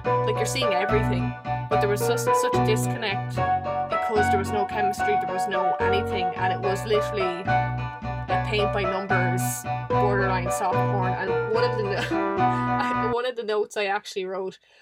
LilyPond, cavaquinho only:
\new Staff \with { instrumentName = "Cavaquinho" } { \time 6/8 \key b \minor \tempo 4. = 73 <d' b' d'' fis''>8 <d' b' d'' fis''>8 <d' b' d'' fis''>8 <d' b' d'' fis''>8 <d' b' d'' fis''>8 <d' b' d'' fis''>8 | <d' b' d'' fis''>8 <d' b' d'' fis''>8 <d' b' d'' fis''>8 <d' b' d'' fis''>8 <d' b' d'' fis''>8 <d' b' d'' fis''>8 | <fis' ais' cis'' fis''>8 <fis' ais' cis'' fis''>8 <fis' ais' cis'' fis''>8 <fis' ais' cis'' fis''>8 <fis' ais' cis'' fis''>8 <fis' ais' cis'' fis''>8 | <fis' ais' cis'' fis''>8 <fis' ais' cis'' fis''>8 <fis' ais' cis'' fis''>8 <fis' ais' cis'' fis''>8 <fis' ais' cis'' fis''>8 <fis' ais' cis'' fis''>8 |
<d' b' d'' fis''>8 <d' b' d'' fis''>8 <d' b' d'' fis''>8 <d' b' d'' fis''>8 <d' b' d'' fis''>8 <d' b' d'' fis''>8 | <d' b' d'' fis''>8 <d' b' d'' fis''>8 <d' b' d'' fis''>8 <d' b' d'' fis''>8 <d' b' d'' fis''>8 <d' b' d'' fis''>8 | <d' b' d'' fis''>8 <d' b' d'' fis''>8 <d' b' d'' fis''>8 <d' b' d'' fis''>8 <d' b' d'' fis''>8 <d' b' d'' fis''>8 | <d' b' d'' fis''>8 <d' b' d'' fis''>8 <d' b' d'' fis''>8 <d' b' d'' fis''>8 <d' b' d'' fis''>8 <d' b' d'' fis''>8 | }